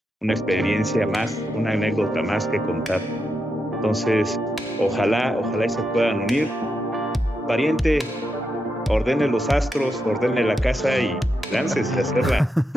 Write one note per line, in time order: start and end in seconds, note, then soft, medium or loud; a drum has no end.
0.28 1.12 A#3 loud
0.28 0.58 C4 medium
0.28 1.12 D4 medium
0.28 0.58 D#4 medium
0.28 1.12 D#4 medium
0.28 1.12 G4 medium
0.28 0.59 G4 medium
0.28 0.59 A#4 medium
0.28 1.12 C5 loud
0.28 0.59 D5 medium
0.59 1.97 D#3 medium
0.59 1.97 C4 medium
0.59 1.98 G4 medium
0.59 1.98 A#4 medium
0.63 1.99 D5 medium
1.15 1.33 D4 medium
1.15 1.33 D#4 medium
1.15 finger snap medium
1.36 1.45 A#3 medium
1.36 1.45 D4 medium
1.36 1.45 D#4 medium
1.36 1.45 G4 medium
1.36 1.45 A#4 medium
1.47 1.76 A#3 medium
1.47 1.76 D4 medium
1.47 1.76 D#4 medium
1.47 1.76 G4 medium
1.47 1.76 D#5 medium
1.79 1.98 A#3 medium
1.79 1.98 D4 medium
1.79 1.98 D#4 medium
1.79 1.98 G4 medium
1.79 1.98 A#4 loud
1.99 2.84 A#3 medium
1.99 2.30 C4 medium
1.99 2.84 D4 medium
1.99 2.30 D#4 medium
1.99 2.84 D#4 medium
1.99 2.84 G4 medium
1.99 2.30 G4 medium
1.99 2.30 A#4 medium
1.99 2.84 C5 loud
1.99 2.31 D5 medium
2.31 3.69 D#3 medium
2.31 3.68 C4 medium
2.31 3.69 G4 medium
2.31 3.70 A#4 medium
2.35 3.70 D5 medium
2.86 3.04 A#3 medium
2.86 3.04 D4 medium
2.86 3.04 D#4 medium
2.86 3.04 A#4 medium
2.86 finger snap medium
3.07 3.17 A#3 medium
3.07 3.17 D4 medium
3.07 3.17 D#4 medium
3.07 3.17 G4 medium
3.07 3.17 A#4 medium
3.18 3.48 A#3 medium
3.18 3.48 D4 medium
3.18 3.48 D#4 medium
3.18 3.48 G4 medium
3.18 3.48 D#5 medium
3.50 3.69 A#3 medium
3.50 3.69 D4 medium
3.50 3.69 D#4 medium
3.50 3.69 G4 medium
3.50 3.69 A#4 loud
3.71 4.01 A#3 medium
3.71 4.55 A#3 medium
3.71 4.01 D4 medium
3.71 4.55 D4 medium
3.71 4.01 F4 medium
3.71 4.55 F4 medium
3.71 4.55 G4 medium
3.71 4.02 G4 medium
3.71 4.55 D5 loud
3.71 4.02 D5 medium
4.02 5.40 A#3 medium
4.02 5.40 D4 medium
4.02 5.41 F4 medium
4.02 5.41 G4 medium
4.06 5.42 D5 medium
4.58 4.76 A#3 medium
4.58 4.76 D4 medium
4.58 4.76 C5 medium
4.58 finger snap medium
4.79 4.88 A#3 medium
4.79 4.88 D4 medium
4.79 4.88 F4 medium
4.79 4.88 G4 medium
4.79 4.88 C5 medium
4.90 5.19 A#3 medium
4.90 5.19 D4 medium
4.90 5.19 F4 medium
4.90 5.19 G4 medium
4.90 5.19 G5 medium
5.22 5.41 A#3 medium
5.22 5.41 D4 medium
5.22 5.41 F4 medium
5.22 5.41 G4 medium
5.22 5.41 C5 loud
5.42 5.72 A#3 medium
5.42 6.26 A#3 medium
5.42 5.73 D4 medium
5.42 6.26 D4 medium
5.42 6.26 F4 medium
5.42 5.73 F4 medium
5.42 6.26 G4 medium
5.42 5.73 G4 medium
5.42 6.26 D5 loud
5.42 5.73 D5 medium
5.73 6.47 A#3 medium
5.73 6.48 D4 medium
5.73 6.48 F4 medium
5.73 6.49 G4 medium
5.73 6.49 D5 medium
6.29 6.47 A#3 medium
6.29 6.47 D4 medium
6.29 6.47 F4 medium
6.29 6.47 G4 medium
6.29 6.47 C5 medium
6.29 finger snap medium
6.49 6.60 A#3 medium
6.49 6.60 D4 medium
6.49 6.61 F4 medium
6.49 6.61 G4 medium
6.49 6.61 D5 medium
6.61 6.91 A#3 medium
6.61 6.91 D4 medium
6.61 6.91 F4 medium
6.61 6.91 G4 medium
6.61 6.91 G5 medium
6.92 7.12 A#3 medium
6.92 7.12 D4 medium
6.92 7.12 F4 medium
6.92 7.12 G4 medium
6.92 7.13 D5 loud
6.92 7.12 F5 medium
7.15 7.98 A#3 medium
7.15 7.22 F5 medium
7.15 kick loud
7.26 7.30 F4 loud
7.36 7.40 F4 medium
7.47 7.54 A4 medium
7.58 7.65 A#4 loud
7.68 7.75 D5 loud
7.79 7.86 F5 medium
7.79 kick loud
7.90 7.94 F4 loud
8.00 8.19 A#3 medium
8.00 8.19 D4 medium
8.00 8.19 F4 medium
8.00 8.05 F4 medium
8.00 8.19 A4 medium
8.00 8.19 C5 medium
8.00 finger snap medium
8.11 8.18 A4 medium
8.22 8.31 A#3 medium
8.22 8.31 D4 medium
8.22 8.31 F4 medium
8.22 8.31 A4 medium
8.22 8.29 A#4 loud
8.22 8.31 C5 medium
8.33 8.62 A#3 medium
8.33 8.62 D4 medium
8.33 8.62 F4 medium
8.33 8.62 A4 medium
8.33 8.40 D5 loud
8.33 8.62 G5 loud
8.43 8.50 F5 medium
8.54 8.58 F4 medium
8.65 8.84 A#3 medium
8.65 8.84 D4 medium
8.65 8.69 F4 medium
8.65 8.84 F4 medium
8.65 8.84 A4 medium
8.65 8.84 C5 loud
8.75 8.83 A4 medium
8.86 8.93 A#4 loud
8.86 kick loud
8.97 9.04 D5 loud
9.08 9.15 F5 medium
9.18 9.23 F4 medium
9.29 9.33 F4 medium
9.40 9.47 A4 medium
9.50 9.58 A#4 loud
9.50 kick medium
9.61 9.68 D5 loud
9.72 9.90 A#3 medium
9.72 9.90 D4 medium
9.72 9.90 F4 medium
9.72 9.90 A4 medium
9.72 9.90 C5 medium
9.72 9.79 F5 medium
9.72 finger snap medium
9.83 9.87 F4 medium
9.93 10.02 A#3 medium
9.93 10.02 D4 medium
9.93 9.98 F4 medium
9.93 10.02 F4 medium
9.93 10.03 A4 medium
9.93 10.02 C5 medium
10.04 10.34 A#3 medium
10.04 10.34 D4 medium
10.04 10.34 F4 medium
10.04 10.11 A4 medium
10.04 10.34 A4 medium
10.04 10.34 G5 loud
10.15 10.22 A#4 loud
10.25 10.32 D5 loud
10.36 10.55 A#3 medium
10.36 10.55 D4 medium
10.36 10.55 F4 medium
10.36 10.55 A4 medium
10.36 10.55 C5 loud
10.36 10.43 F5 medium
10.47 10.51 F4 loud
10.58 11.41 G3 medium
10.58 11.41 C4 medium
10.58 10.62 F4 medium
10.58 11.41 D#5 loud
10.58 kick loud
10.58 riser medium
10.68 10.75 G4 medium
10.79 10.86 A4 loud
10.90 10.97 C5 loud
11.00 11.08 D#5 medium
11.11 11.15 F4 medium
11.22 11.26 F4 medium
11.22 kick loud
11.33 11.40 G4 medium
11.43 11.62 G3 medium
11.43 11.62 C4 medium
11.43 11.62 F4 medium
11.43 11.62 A4 medium
11.43 11.50 A4 loud
11.43 11.61 D5 medium
11.43 finger snap medium
11.54 11.61 C5 medium
11.65 11.74 G3 medium
11.65 11.74 C4 medium
11.65 11.74 F4 medium
11.65 11.74 A4 medium
11.65 11.74 D5 medium
11.65 11.72 D#5 medium
11.75 12.05 G3 medium
11.75 12.05 C4 medium
11.75 11.80 F4 loud
11.75 12.05 F4 medium
11.75 12.05 A4 medium
11.75 12.05 G5 medium
11.86 11.90 F4 medium
11.97 12.04 G4 medium
12.07 12.26 G3 medium
12.07 12.26 C4 medium
12.07 12.26 F4 medium
12.07 12.15 A4 loud
12.07 12.26 A4 medium
12.07 12.26 D5 loud
12.18 12.25 C5 loud
12.29 12.39 F4 medium
12.29 12.39 A4 medium
12.29 12.36 D#5 medium
12.29 kick loud